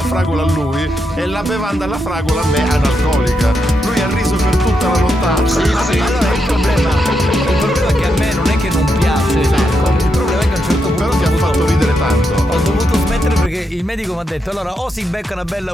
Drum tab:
CC |----------------|x---------------|----------------|----------------|
HH |xxxxxxxxxxxxxxxx|xxxxxxxxxxxxxxxx|xxxxxxxxxxxxxxxx|xxxxxxxxxxxxxxxx|
TB |----------------|xx-xxx-xxx-xxx-x|xx-xxx-xxx-xxx-x|xx-xxx-xxx-xxx-x|
SD |----------------|----o-------o---|-o--o-------o---|----o-------o---|
T2 |-o-o------------|-o-o------------|-o-o------------|-o-o------------|
BD |----------------|o------oo-o-----|o-------o-o-----|o------oo-o-----|

CC |----------------|----------------|
HH |xxxxxxxxxxxxxxxx|xxxxxxxxxxxxxxxx|
TB |xx-xxx-xxx-xxx-x|xx-xxx-xxx-xxx-x|
SD |-o--o-------o---|----o-------o---|
T2 |-o-o------------|-o-o------------|
BD |o------oo-o-----|o------oo-o-----|